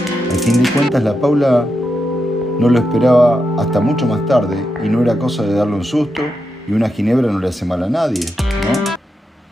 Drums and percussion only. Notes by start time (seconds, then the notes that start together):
0.07 finger snap, closed hi-hat
0.31 closed hi-hat
0.34 closed hi-hat
0.38 closed hi-hat
0.42 closed hi-hat
0.46 closed hi-hat
0.50 closed hi-hat
0.54 closed hi-hat
0.66 clap
0.77 closed hi-hat
1.01 finger snap
2.41 finger snap
3.82 finger snap
4.52 finger snap
4.76 finger snap
6.17 finger snap
8.16 closed hi-hat
8.22 closed hi-hat
8.27 closed hi-hat
8.39 kick, closed hi-hat
8.51 finger snap, closed hi-hat
8.63 finger snap
8.74 closed hi-hat
8.86 closed hi-hat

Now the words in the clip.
Al fin de cuentas, la Paula no lo esperaba hasta mucho más tarde y no era cosa de darle un susto y una ginebra no le hace mal a nadie, ¿no?